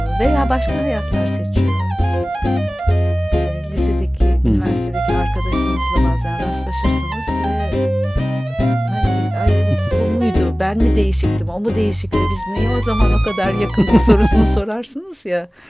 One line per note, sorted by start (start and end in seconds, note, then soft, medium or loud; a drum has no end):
0.00 0.22 G#1 medium
0.09 0.26 G5 medium
0.23 0.66 C2 medium
0.23 0.45 C3 medium
0.23 0.46 G3 medium
0.23 0.46 C4 medium
0.23 0.46 D#4 medium
0.23 0.46 G4 medium
0.23 0.51 F5 medium
0.52 0.70 E5 medium
0.67 1.10 D2 medium
0.67 0.79 C3 medium
0.67 0.80 G3 medium
0.67 0.80 C4 medium
0.67 0.80 D#4 medium
0.67 0.80 G4 medium
0.67 0.98 D#5 medium
0.96 1.12 D5 medium
1.11 1.54 G2 medium
1.11 1.33 C3 medium
1.11 1.34 G3 medium
1.11 1.34 C4 medium
1.11 1.34 D#4 medium
1.11 1.34 G4 medium
1.11 1.29 D#5 medium
1.55 1.98 F#2 medium
1.55 1.67 C3 medium
1.55 1.67 G3 medium
1.55 1.68 C4 medium
1.55 1.68 D#4 medium
1.55 1.68 G4 medium
1.68 1.81 C6 medium
1.80 1.93 A#5 medium
1.91 2.05 G5 medium
1.98 2.25 F2 medium
1.98 2.21 F3 medium
1.98 2.21 C4 medium
1.98 2.21 F4 medium
1.98 2.22 G#4 medium
2.03 2.15 G#5 medium
2.13 2.24 C5 medium
2.23 2.36 F5 loud
2.23 muted upright bass stroke soft
2.35 2.48 G#5 medium
2.42 2.69 G2 medium
2.42 2.55 F3 medium
2.42 2.56 C4 medium
2.42 2.56 F4 medium
2.42 2.56 G#4 medium
2.47 2.58 G5 medium
2.57 2.69 D#5 medium
2.67 2.80 D5 medium
2.67 muted upright bass stroke soft
2.79 2.92 F5 medium
2.87 3.30 F2 medium
2.87 3.09 F3 medium
2.87 3.10 C4 medium
2.87 3.10 F4 medium
2.87 3.10 G#4 medium
2.87 3.77 D#5 medium
3.32 3.74 D2 medium
3.32 3.44 F3 medium
3.32 3.44 C4 medium
3.32 3.44 F4 medium
3.32 3.44 G#4 medium
3.76 4.19 C2 medium
3.76 3.98 F3 medium
3.76 3.98 C4 medium
3.76 3.98 F4 medium
3.76 3.99 G#4 medium
4.20 4.63 B1 medium
4.20 4.31 F3 medium
4.20 4.32 C4 medium
4.20 4.32 F4 medium
4.20 4.32 G#4 medium
4.64 5.07 A#1 medium
4.64 4.86 F3 medium
4.64 4.86 C4 medium
4.64 4.86 F4 medium
4.64 4.87 G#4 medium
4.94 5.10 F5 medium
5.08 5.51 G#1 medium
5.08 5.19 F3 medium
5.08 5.20 C4 medium
5.08 5.20 F4 medium
5.08 5.20 G#4 medium
5.08 5.36 G#5 medium
5.38 5.54 C6 medium
5.52 5.95 C2 medium
5.52 5.73 C3 medium
5.52 5.73 G3 medium
5.52 5.74 C4 medium
5.52 5.74 D#4 medium
5.52 5.74 G4 medium
5.52 5.78 D6 loud
5.79 5.98 C6 loud
5.95 6.39 A#1 medium
5.95 6.07 C3 medium
5.95 6.07 G3 medium
5.95 6.07 C4 medium
5.95 6.07 D#4 medium
5.95 6.08 G4 medium
5.95 6.23 A#5 medium
6.24 6.43 G#5 medium
6.39 6.83 C2 medium
6.39 6.61 C3 medium
6.39 6.61 G3 medium
6.39 6.61 C4 medium
6.39 6.61 D#4 medium
6.39 6.62 G4 medium
6.39 6.69 G5 medium
6.69 6.85 A#5 medium
6.84 7.27 D2 medium
6.84 6.96 C3 medium
6.84 6.96 G3 medium
6.84 6.96 C4 medium
6.84 6.96 D#4 loud
6.84 6.96 G4 loud
6.84 7.13 C6 loud
7.12 7.29 A5 medium
7.27 7.70 D#2 medium
7.27 7.49 C3 medium
7.27 7.49 G3 medium
7.27 7.49 C4 medium
7.27 7.50 D#4 medium
7.27 7.50 G4 medium
7.27 7.45 A#5 loud
7.44 7.61 G5 medium
7.59 7.75 D#5 medium
7.71 8.15 G2 medium
7.71 7.83 C3 medium
7.71 7.84 G3 medium
7.71 7.84 C4 medium
7.71 7.84 D#4 medium
7.71 7.84 G4 medium
7.71 8.05 C5 medium
8.03 8.21 D5 medium
8.15 8.58 C3 medium
8.15 8.38 C3 medium
8.15 8.38 G3 medium
8.15 8.38 C4 medium
8.15 8.39 D#4 medium
8.15 8.39 G4 medium
8.15 8.48 D#5 medium
8.46 8.65 E5 medium
8.59 9.02 A#2 medium
8.59 8.71 C3 medium
8.59 8.71 G3 medium
8.59 8.72 C4 medium
8.59 8.72 D#4 loud
8.59 8.72 G4 medium
8.63 8.90 F5 medium
8.90 9.08 G5 loud
9.03 9.46 G#2 medium
9.03 9.25 D#3 medium
9.03 9.25 F#3 medium
9.03 9.26 C4 medium
9.03 9.26 D#4 medium
9.03 9.26 G#4 medium
9.03 9.32 F#5 medium
9.33 9.49 F5 medium
9.46 9.90 F#2 medium
9.46 9.59 D#3 medium
9.46 9.59 F#3 medium
9.46 9.59 C4 medium
9.46 9.59 D#4 medium
9.46 9.60 G#4 medium
9.46 9.79 D#5 medium
9.78 9.92 D5 medium
9.91 10.35 F2 medium
9.91 10.13 D#3 medium
9.91 10.14 F#3 medium
9.91 10.13 C4 medium
9.91 10.14 D#4 medium
9.91 10.14 G#4 medium
9.91 10.19 C5 medium
10.21 10.30 F#4 medium
10.34 10.78 D#2 medium
10.34 10.46 D#3 medium
10.34 10.47 F#3 medium
10.34 10.47 C4 medium
10.34 10.47 D#4 loud
10.34 10.47 G#4 loud
10.80 11.23 C2 medium
10.80 11.01 D#3 medium
10.80 11.01 F#3 medium
10.80 11.01 C4 medium
10.80 11.02 D#4 medium
10.80 11.02 G#4 medium
11.23 11.50 G#1 medium
11.23 11.35 D#3 medium
11.23 11.35 F#3 medium
11.23 11.36 C4 medium
11.23 11.35 D#4 medium
11.23 11.36 G#4 medium
11.52 muted upright bass stroke soft
11.68 12.10 F#1 medium
11.68 11.89 D#3 medium
11.68 11.90 F#3 medium
11.68 11.90 C4 medium
11.68 11.90 D#4 medium
11.68 11.90 G#4 medium
12.12 12.38 F1 medium
12.12 12.23 D#3 medium
12.12 12.24 F#3 medium
12.12 12.24 C4 medium
12.12 12.24 D#4 loud
12.12 12.24 G#4 medium
12.12 12.38 C6 medium
12.38 12.57 A#5 medium
12.38 muted upright bass stroke soft
12.56 12.98 G1 medium
12.56 12.77 D3 medium
12.56 12.77 F3 medium
12.56 12.77 B3 medium
12.56 12.78 D4 medium
12.56 12.78 G4 medium
12.56 12.84 B5 medium
12.85 13.01 D6 loud
12.99 13.25 A1 medium
12.99 13.11 D3 medium
12.99 13.12 F3 medium
12.99 13.12 B3 medium
12.99 13.12 D4 medium
12.99 13.12 G4 medium
12.99 13.29 D#6 loud
13.28 13.46 C#6 loud
13.28 muted upright bass stroke soft
13.43 13.86 A#1 medium
13.43 13.65 D3 medium
13.43 13.65 F3 medium
13.43 13.66 B3 medium
13.43 13.66 D4 medium
13.43 13.66 G4 medium
13.43 13.72 D6 medium
13.72 13.91 B5 medium
13.87 14.30 B1 medium
13.87 13.99 D3 medium
13.87 13.99 F3 medium
13.87 13.99 B3 medium
13.87 13.99 D4 loud
13.87 13.99 G4 loud
13.87 14.16 A#5 loud
14.18 14.36 G#5 medium
14.31 14.63 C2 medium
14.31 14.53 C3 medium
14.31 14.53 G3 medium
14.31 14.53 C4 medium
14.31 14.53 D#4 medium
14.31 14.53 G4 medium
14.35 14.61 G5 medium